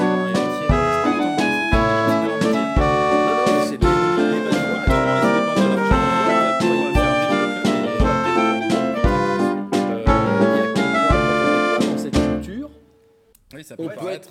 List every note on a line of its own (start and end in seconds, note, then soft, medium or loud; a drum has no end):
0.00 0.17 F#3 medium
0.00 0.33 F#3 medium
0.00 0.17 B3 medium
0.00 0.14 D4 medium
0.00 0.17 D4 medium
0.00 0.17 F#4 medium
0.00 0.36 C#5 medium
0.34 0.52 F#3 medium
0.34 0.52 B3 medium
0.34 0.67 B3 medium
0.34 0.53 D4 medium
0.34 0.53 F#4 medium
0.34 0.70 D5 medium
0.34 snare medium
0.34 closed hi-hat soft
0.69 0.95 E2 medium
0.69 1.02 B3 medium
0.69 1.18 G#4 medium
0.69 1.05 E5 loud
0.69 kick medium
0.69 closed hi-hat soft
1.03 1.21 G#3 medium
1.03 1.21 B3 medium
1.03 1.22 D4 medium
1.03 1.10 D4 medium
1.03 1.22 E4 medium
1.03 1.12 F#5 loud
1.03 closed hi-hat soft
1.10 1.17 E4 medium
1.10 1.18 G#5 medium
1.19 1.37 D4 medium
1.19 1.40 F#5 medium
1.37 1.55 G#3 medium
1.37 1.55 B3 medium
1.37 1.56 D4 medium
1.37 1.56 E4 medium
1.37 1.71 E4 medium
1.37 1.74 G#5 loud
1.37 snare medium
1.37 closed hi-hat soft
1.71 1.98 A2 medium
1.71 2.06 A3 medium
1.71 2.21 E4 medium
1.71 2.09 C#5 loud
1.71 kick medium
1.71 closed hi-hat soft
2.06 2.24 E3 medium
2.06 2.25 A3 medium
2.06 2.25 C#4 medium
2.06 2.24 C#4 medium
2.06 2.25 E4 medium
2.06 2.27 E5 loud
2.06 closed hi-hat soft
2.25 2.41 A3 medium
2.25 2.43 C#5 medium
2.41 2.59 E3 medium
2.41 2.59 A3 medium
2.41 2.51 A3 medium
2.41 2.60 C#4 medium
2.41 2.60 E4 medium
2.41 2.51 D5 medium
2.41 snare medium
2.41 closed hi-hat soft
2.53 2.76 C#4 medium
2.53 2.79 E5 medium
2.76 3.03 D2 medium
2.76 3.62 A3 medium
2.76 3.62 F#4 medium
2.76 3.63 D5 loud
2.76 kick medium
2.76 closed hi-hat soft
3.10 3.29 F#3 medium
3.10 3.29 A3 medium
3.10 3.29 C#4 medium
3.10 3.29 D4 medium
3.10 closed hi-hat soft
3.46 3.65 F#3 medium
3.46 3.65 A3 medium
3.46 3.65 C#4 medium
3.46 3.65 D4 medium
3.46 snare medium
3.46 closed hi-hat medium
3.81 4.08 D2 medium
3.81 4.15 F3 medium
3.81 4.32 F4 medium
3.81 4.16 A4 loud
3.81 kick medium
3.81 crash medium
4.16 4.35 F3 medium
4.16 4.49 A3 medium
4.16 4.35 A3 medium
4.16 4.35 C4 medium
4.16 4.36 D4 medium
4.16 4.54 C5 medium
4.16 closed hi-hat soft
4.51 4.70 F3 medium
4.51 4.70 A3 medium
4.51 4.70 C4 medium
4.51 4.84 D4 medium
4.51 4.70 D4 medium
4.51 4.89 F5 medium
4.51 snare medium
4.51 closed hi-hat soft
4.87 5.13 C3 medium
4.87 5.05 C4 medium
4.87 5.37 A#4 medium
4.87 5.04 E5 loud
4.87 kick medium
4.87 closed hi-hat soft
5.05 5.21 C4 medium
5.05 5.23 E5 medium
5.21 5.39 G3 medium
5.21 5.39 A#3 medium
5.21 5.54 A#3 medium
5.21 5.39 C4 medium
5.21 5.40 E4 medium
5.21 5.58 D5 loud
5.21 closed hi-hat soft
5.55 5.74 G3 medium
5.55 5.74 A#3 medium
5.55 5.74 C4 medium
5.55 5.74 E4 medium
5.55 snare medium
5.55 closed hi-hat soft
5.59 5.75 C5 loud
5.76 5.91 G3 medium
5.76 5.92 A#4 loud
5.91 6.17 F2 medium
5.91 6.25 A3 medium
5.91 6.40 A4 medium
5.91 6.27 C5 loud
5.91 kick medium
5.91 closed hi-hat soft
6.25 6.43 F3 medium
6.25 6.43 A3 medium
6.25 6.43 C4 medium
6.25 6.43 E4 medium
6.25 6.59 E5 loud
6.25 closed hi-hat soft
6.29 6.59 C4 medium
6.60 6.78 F3 medium
6.60 6.78 A3 medium
6.60 6.78 C4 medium
6.60 6.78 E4 medium
6.60 6.94 F4 medium
6.60 6.97 A5 loud
6.60 snare medium
6.60 closed hi-hat soft
6.94 7.20 A#2 medium
6.94 7.28 D4 loud
6.94 7.44 D5 medium
6.94 7.31 G5 loud
6.94 kick medium
6.94 closed hi-hat soft
7.29 7.47 G3 medium
7.29 7.47 A#3 medium
7.29 7.47 D4 medium
7.29 7.63 D4 medium
7.29 7.48 F4 medium
7.29 7.66 F5 loud
7.29 closed hi-hat soft
7.64 7.82 G3 medium
7.64 7.82 A#3 soft
7.64 7.82 A#3 medium
7.64 7.83 D4 medium
7.64 7.83 F4 medium
7.64 7.84 E5 medium
7.64 snare medium
7.64 closed hi-hat soft
7.83 7.99 A#3 medium
7.83 8.02 D5 medium
7.99 8.26 F2 medium
7.99 8.22 A3 medium
7.99 kick medium
7.99 closed hi-hat soft
8.04 8.51 A4 medium
8.04 8.26 C5 loud
8.24 8.35 F4 medium
8.24 8.36 A5 medium
8.35 8.53 A3 medium
8.35 8.53 C4 medium
8.35 8.53 E4 medium
8.35 8.58 E4 medium
8.35 8.53 F4 medium
8.35 8.59 G5 loud
8.35 closed hi-hat soft
8.61 8.70 E4 medium
8.61 8.71 G5 medium
8.70 8.87 A3 medium
8.70 8.87 C4 medium
8.70 8.92 C4 medium
8.70 8.88 E4 medium
8.70 8.88 F4 medium
8.70 8.94 E5 medium
8.70 snare medium
8.70 closed hi-hat soft
8.94 9.05 A#3 medium
8.94 9.05 D5 medium
9.03 9.30 G2 medium
9.03 9.37 G3 medium
9.03 9.52 F4 medium
9.03 9.36 B4 medium
9.03 kick medium
9.03 closed hi-hat soft
9.39 9.57 G3 medium
9.39 9.56 B3 medium
9.39 9.57 D4 medium
9.39 9.57 F4 medium
9.39 closed hi-hat soft
9.72 9.90 G3 medium
9.72 9.90 B3 medium
9.72 9.90 D4 medium
9.72 9.90 F4 medium
9.72 snare medium
9.72 closed hi-hat medium
10.06 10.32 A2 medium
10.06 10.24 E3 medium
10.06 10.55 C#4 medium
10.06 10.25 A4 loud
10.06 kick medium
10.06 closed hi-hat soft
10.25 10.41 G3 medium
10.25 10.42 A#4 medium
10.39 10.58 G3 medium
10.39 10.59 A3 medium
10.39 10.74 A3 medium
10.39 10.59 C#4 medium
10.39 10.59 E4 medium
10.39 10.74 C#5 loud
10.39 closed hi-hat soft
10.74 10.93 G3 medium
10.74 10.93 A3 soft
10.74 10.93 C#4 medium
10.74 10.93 C#4 loud
10.74 10.94 E4 medium
10.74 10.95 F5 loud
10.74 snare medium
10.74 closed hi-hat soft
10.94 11.10 C#4 medium
10.94 11.11 E5 loud
11.09 11.36 D2 medium
11.09 11.76 F4 medium
11.09 11.76 D5 loud
11.09 kick medium
11.09 closed hi-hat soft
11.13 11.78 A3 medium
11.43 11.62 F3 medium
11.43 11.62 A3 medium
11.43 11.62 C4 medium
11.43 11.62 D4 medium
11.43 closed hi-hat soft
11.78 11.97 F3 medium
11.78 11.98 A3 medium
11.78 11.98 C4 medium
11.78 11.98 D4 medium
11.78 snare medium
11.78 closed hi-hat medium
12.14 12.31 F3 medium
12.14 12.31 A3 medium
12.14 12.31 C4 medium
12.14 12.31 D4 medium
12.14 snare medium
12.14 floor tom medium
12.14 crash soft